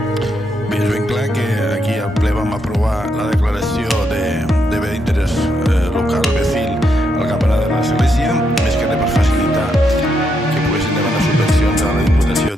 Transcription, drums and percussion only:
2.16 kick medium
2.75 kick medium
3.33 kick loud
3.91 finger snap medium
3.91 kick medium
4.49 kick medium
5.08 kick medium
5.66 kick loud
6.24 finger snap medium
6.24 kick loud
6.82 kick loud
7.41 kick loud
7.99 kick loud
8.58 finger snap medium
8.58 kick loud
9.16 kick loud
9.74 kick loud
11.05 high tom soft
11.19 mid tom medium
11.34 mid tom medium
11.48 kick loud
11.48 shaker soft
11.78 shaker medium
12.07 kick loud
12.21 shaker soft
12.36 shaker medium

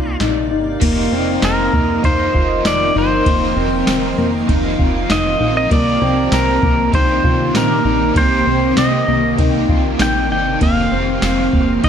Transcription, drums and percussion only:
0.20 snare loud
0.20 closed hi-hat medium
0.81 kick loud
0.81 crash loud
0.81 ride medium
1.42 snare loud
1.42 ride medium
1.42 tambourine medium
1.73 kick loud
2.04 kick loud
2.04 ride medium
2.35 kick loud
2.65 snare loud
2.65 ride medium
2.65 tambourine medium
3.26 kick loud
3.26 ride medium
3.87 snare loud
3.87 ride medium
3.87 tambourine medium
4.49 kick loud
4.49 ride medium
4.79 kick loud
5.10 snare loud
5.10 ride medium
5.10 tambourine medium
5.71 kick loud
5.71 ride medium
6.32 snare loud
6.32 ride medium
6.32 tambourine medium
6.63 kick medium
6.93 kick loud
6.93 ride medium
7.24 kick loud
7.55 snare loud
7.55 ride medium
7.55 tambourine medium
8.16 kick loud
8.16 ride medium
8.77 snare loud
8.77 ride medium
8.77 tambourine medium
9.38 kick loud
9.38 ride medium
9.69 kick loud
9.99 snare loud
9.99 ride medium
9.99 tambourine medium
10.61 kick loud
10.61 ride medium
11.22 snare loud
11.22 ride medium
11.22 tambourine medium
11.53 kick loud
11.84 kick loud
11.84 ride medium

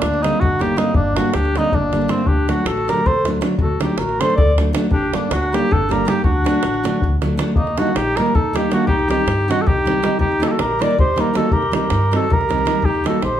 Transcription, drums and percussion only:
0.02 davul high medium
0.14 davul high soft
0.24 davul high medium
0.33 davul high soft
0.42 davul low medium
0.61 davul high medium
0.78 davul high medium
0.94 davul low medium
1.16 davul high medium
1.25 davul high soft
1.34 davul high medium
1.45 davul high soft
1.56 davul high medium
1.65 davul high soft
1.72 davul low medium
1.93 davul high medium
2.02 davul high soft
2.09 davul high medium
2.18 davul high soft
2.26 davul low medium
2.49 davul high medium
2.66 davul high medium
2.77 davul high soft
2.89 davul high medium
3.06 davul low medium
3.25 davul high medium
3.42 davul high medium
3.58 davul low medium
3.81 davul high medium
3.98 davul high medium
4.09 davul high soft
4.21 davul high medium
4.30 davul high soft
4.38 davul low loud
4.58 davul high medium
4.75 davul high medium
4.91 davul low medium
5.14 davul high medium
5.31 davul high medium
5.43 davul high soft
5.54 davul high medium
5.72 davul low medium
5.91 davul high medium
6.08 davul high medium
6.24 davul low medium
6.46 davul high medium
6.54 davul high soft
6.63 davul high medium
6.74 davul high soft
6.85 davul high medium
7.02 davul low medium
7.22 davul high medium
7.39 davul high medium
7.48 davul high soft
7.56 davul low medium
7.67 davul high soft
7.78 davul high medium
7.87 davul high soft
7.96 davul high medium
8.17 davul high medium
8.26 davul high soft
8.35 davul low medium
8.56 davul high medium
8.72 davul high medium
8.88 davul low medium
8.99 davul high soft
9.11 davul high medium
9.19 davul high soft
9.28 davul high medium
9.51 davul high medium
9.59 davul high soft
9.67 davul low medium
9.87 davul high medium
10.04 davul high medium
10.21 davul low medium
10.32 davul high soft
10.43 davul high medium
10.51 davul high soft
10.59 davul high medium
10.82 davul high medium
10.91 davul high soft
10.99 davul low medium
11.18 davul high medium
11.35 davul high medium
11.51 davul low medium
11.62 davul high soft
11.73 davul high medium
11.90 davul high medium
12.13 davul high medium
12.31 davul low medium
12.41 davul high soft
12.51 davul high medium
12.59 davul high soft
12.67 davul high medium
12.75 davul high soft
12.83 davul low medium
12.95 davul high soft
13.06 davul high medium
13.14 davul high soft
13.22 davul high medium

